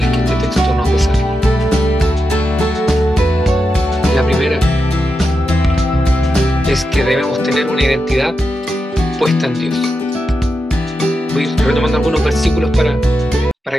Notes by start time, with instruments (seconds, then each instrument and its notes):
Already playing: steel-string acoustic guitar B2, ambient pad A4
0.00 fingered electric bass B1, steel-string acoustic guitar G3 A3 D4 G4, nylon-string guitar F#4, ambient pad G5 B5
0.26 steel-string acoustic guitar G3 A3 D4 G4, nylon-string guitar E4, tambourine, shaker
0.43 shaker
0.56 fingered electric bass C#2, nylon-string guitar F#4, snare, tambourine, shaker
0.84 fingered electric bass D2, steel-string acoustic guitar G3 A3 D4 G4, nylon-string guitar G4, tambourine, shaker
1.01 kick
1.14 fingered electric bass B1, kick, tambourine, shaker
1.42 fingered electric bass B1, steel-string acoustic guitar G3 A3 D4 G4, nylon-string guitar A4, kick, tambourine, shaker
1.59 snare
1.71 fingered electric bass C#2, steel-string acoustic guitar G3 A3 D4 G4, snare, tambourine, shaker
2.00 fingered electric bass D2, steel-string acoustic guitar F#3 A3 D4 F#4, nylon-string guitar A4, ambient pad F#5 A5, kick, tambourine, shaker
2.17 shaker
2.30 steel-string acoustic guitar D3 F#3 A3 D4 F#4, nylon-string guitar A4, shaker
2.59 steel-string acoustic guitar F#3 A3 D4 F#4, nylon-string guitar A4, tambourine, shaker
2.75 shaker
2.88 fingered electric bass D2, snare, tambourine, shaker
3.16 fingered electric bass E2, steel-string acoustic guitar F#3 A3 D4 F#4, nylon-string guitar B4, kick, tambourine, shaker
3.46 fingered electric bass F#2, nylon-string guitar C#5, kick, tambourine, shaker
3.74 fingered electric bass D2, steel-string acoustic guitar F#3 A3 D4 F#4, kick, tambourine, shaker
3.92 snare, shaker
4.03 fingered electric bass D2, steel-string acoustic guitar F#3 A3 D4 F#4, nylon-string guitar B4, snare, tambourine, shaker
4.22 nylon-string guitar A4
4.32 fingered electric bass E2, steel-string acoustic guitar F#3 A3 D4 F#4, nylon-string guitar G4, tambourine, shaker
4.61 fingered electric bass C2, steel-string acoustic guitar C3 E3 C4 E4 G4, ambient pad C5 G5 E6, kick, shaker
4.91 steel-string acoustic guitar E3 C4 E4 G4, shaker
5.19 fingered electric bass D2, snare, tambourine, shaker
5.48 fingered electric bass E2, steel-string acoustic guitar E3 C4 E4 G4, tambourine, shaker
5.65 kick
5.78 kick, tambourine, shaker
5.93 fingered electric bass C2
6.05 fingered electric bass C2, steel-string acoustic guitar E3 C4 E4 G4, kick, tambourine, shaker
6.22 fingered electric bass D2, snare, shaker
6.34 fingered electric bass C2, steel-string acoustic guitar E3 C4 E4 G4, nylon-string guitar G4, snare, tambourine, shaker
6.64 fingered electric bass F#1, steel-string acoustic guitar E3 C4 E4 G4, tambourine, shaker
6.93 steel-string acoustic guitar G2 D3 G3 B3 D4 G4, nylon-string guitar B4, kick, tambourine, shaker
7.23 tambourine, shaker
7.38 steel-string acoustic guitar G3 B3 D4 G4
7.51 nylon-string guitar A4, cross-stick, tambourine, shaker
7.68 steel-string acoustic guitar G3 B3 D4 G4
7.80 kick, tambourine, shaker
8.09 nylon-string guitar G4, kick, tambourine, shaker
8.38 steel-string acoustic guitar G3 B3 D4 G4, kick, tambourine, shaker
8.55 cross-stick
8.67 steel-string acoustic guitar G3 B3 D4 G4, nylon-string guitar G4, cross-stick, tambourine, shaker
8.92 nylon-string guitar G4, tambourine
8.97 steel-string acoustic guitar E3 B3 D4 G4, nylon-string guitar F#4, kick, shaker
9.13 shaker
9.25 steel-string acoustic guitar E3 B3 D4, tambourine, shaker
9.55 tambourine, shaker
9.71 steel-string acoustic guitar B3 D4 G4
9.83 cross-stick, tambourine, shaker
10.00 steel-string acoustic guitar B3 D4 G4
10.12 nylon-string guitar E4, tambourine, shaker
10.29 kick
10.42 kick, tambourine, shaker
10.71 steel-string acoustic guitar E3 B3 D4 G4, kick, tambourine, shaker
10.87 shaker
10.99 steel-string acoustic guitar E3 B3 D4 G4, nylon-string guitar G4, cross-stick, tambourine, shaker
11.29 steel-string acoustic guitar E3 B3 D4 G4, tambourine, shaker
11.45 shaker
11.57 fingered electric bass B1, steel-string acoustic guitar B2 F#3 A3 D4 F#4, nylon-string guitar B4, kick, shaker
11.87 tambourine, shaker
12.03 steel-string acoustic guitar A3 D4 F#4, nylon-string guitar A4, shaker
12.16 fingered electric bass C#2, nylon-string guitar A4, cross-stick, tambourine, shaker
12.32 steel-string acoustic guitar A3 D4 F#4
12.45 fingered electric bass D2, kick, tambourine, shaker
12.74 fingered electric bass B1, nylon-string guitar B4, kick, tambourine, shaker
13.02 fingered electric bass B1, steel-string acoustic guitar F#3 A3 D4 F#4, kick, tambourine, shaker
13.19 cross-stick, shaker
13.31 fingered electric bass C#2, steel-string acoustic guitar F#3 A3 D4 F#4, nylon-string guitar B4, cross-stick, tambourine, shaker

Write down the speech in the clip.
las que este texto nos desafía. La primera es que debemos tener una identidad puesta en Dios. Voy retomando algunos versículos para, para